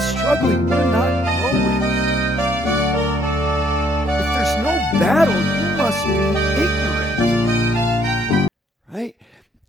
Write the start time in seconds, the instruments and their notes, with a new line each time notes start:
Already playing: double bass C2, grand piano C2 C3 E3 G3 E4, bandoneon C4 E4 G4 C5
0.14 violin section E5, bandoneon E5 G5
0.40 double bass F2, grand piano F2 C3 F3 A#3, bandoneon C4 F4 A#4 C5 G5, violin section C5
0.44 grand piano F4
0.70 violin section C5, bandoneon D5 F5
1.25 violin section D#5, bandoneon D#5 A5
1.52 double bass C2, grand piano C2 C3 G3 A#3 D#4, bandoneon C4 D#4 A#4
1.80 violin section D#5, bandoneon D#5 G5
2.37 violin section D5, bandoneon D5 F5
2.64 double bass D2, grand piano D2 D3 F#3 A3, bandoneon D4 F#4 A4 D5 F#5, violin section D5
2.68 grand piano F#4
2.93 bandoneon A#4 D5, violin section A#4
3.21 violin section A4, bandoneon A4 D5
4.07 violin section D5, bandoneon D5 F#5
4.64 violin section F#5, bandoneon F#5 A5
4.91 double bass G1, grand piano G1 G2 D3 G3 A#3, bandoneon D3 G4 A#4 D5 A5, violin section D5
4.95 grand piano G4
5.21 violin section D5, bandoneon D#5 G5
5.77 violin section D5, bandoneon D5 A5
6.04 double bass D2, grand piano D2 D3 G3 A3, bandoneon D3 G4 A4
6.08 grand piano G4
6.34 violin section D5, bandoneon D#5 G5
7.16 double bass A#1, grand piano A#1 A#2 D3 F3 A#3, bandoneon D4 F4 A#4 D5 F5, violin section D5
7.20 grand piano F4
7.47 violin section D#5, bandoneon D#5 G5
7.74 violin section F5, bandoneon F5 A5
8.03 violin section G5, bandoneon G5 A#5
8.28 double bass G1, grand piano G1 G2 D3 G3 B3 F4, bandoneon B3 F4 G4, violin section G5
8.32 bandoneon G5 B5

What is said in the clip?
struggling, we're not growing. If there's no battle, you must be ignorant. Right?